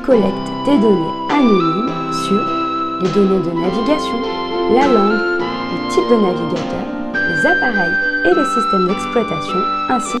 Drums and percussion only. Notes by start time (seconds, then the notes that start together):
0.12 kick, ride
0.71 ride
1.29 snare, ride
1.88 kick, ride
2.17 ride
2.47 ride
3.05 snare, ride
3.64 kick, ride
4.23 ride
4.81 snare, ride
5.39 kick, ride
5.68 ride
5.98 ride
6.56 snare, ride